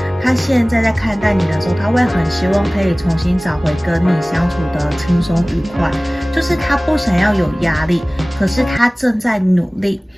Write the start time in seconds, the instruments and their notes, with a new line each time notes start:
Already playing: analog synth bass F#2, ambient pad D#3 A#3 G#4, grand piano F#3 D#4 G#4 A#4
0.27 analog synth bass F#2, cabasa
0.38 snare, cabasa
0.55 cabasa
0.68 analog synth bass D#2
0.84 cabasa
0.95 analog synth bass F#2, kick, cabasa
1.12 cabasa
1.21 analog synth bass F#2, grand piano F#3 D#4 G#4, kick
1.26 grand piano A#4
1.40 snare, cabasa
1.52 cabasa
1.69 analog synth bass F#2, cabasa
1.97 cabasa
2.07 analog synth bass D#2, ambient pad C#3 F#3 G#4 F5, grand piano D#3 C#4 F4, kick, cabasa
2.11 grand piano F#4 G#4
2.25 cabasa
2.53 analog synth bass D#2, cabasa
2.65 snare, cabasa
2.82 cabasa
2.94 analog synth bass C#2, kick
3.10 cabasa
3.22 analog synth bass D#2, kick, cabasa
3.39 cabasa
3.50 analog synth bass D#2, kick
3.66 snare, cabasa
3.78 cabasa
3.95 analog synth bass D#2, cabasa
4.05 grand piano D#3 C#4 F4 F#4 G#4
4.23 cabasa
4.32 analog synth bass C#2, grand piano C#3 C#4, ambient pad C5, kick, open hi-hat, cabasa
4.36 grand piano F4 C5
4.51 open hi-hat, cabasa
4.79 analog synth bass C#2, cabasa
4.92 snare, open hi-hat, cabasa
5.08 open hi-hat, cabasa
5.20 analog synth bass G#1, high conga
5.36 high conga, cabasa
5.48 analog synth bass C#2, kick, open hi-hat, cabasa
5.64 open hi-hat, high conga, cabasa
5.74 analog synth bass C#2, grand piano C#3 C#4 F4, kick
5.79 grand piano C5
5.92 snare, open hi-hat, low conga, cabasa
6.05 open hi-hat, cabasa
6.21 analog synth bass C#2, open hi-hat, cabasa
6.49 high conga, low conga, cabasa
6.58 analog synth bass C#2, grand piano C#3 C#4 F4, kick, open hi-hat, cabasa
6.62 ambient pad C#4, grand piano C5
6.78 open hi-hat, cabasa
7.06 analog synth bass C#2, cabasa
7.18 snare, open hi-hat, cabasa
7.35 open hi-hat, cabasa
7.46 analog synth bass G#1, kick, high conga
7.62 high conga, cabasa
7.74 analog synth bass C#2, kick, open hi-hat, cabasa
7.91 open hi-hat, cabasa
8.03 analog synth bass C#2, kick
8.19 snare, open hi-hat, low conga, cabasa
8.31 open hi-hat, cabasa
8.47 analog synth bass C#2, open hi-hat, cabasa
8.58 grand piano C#3 C#4 F4 C#5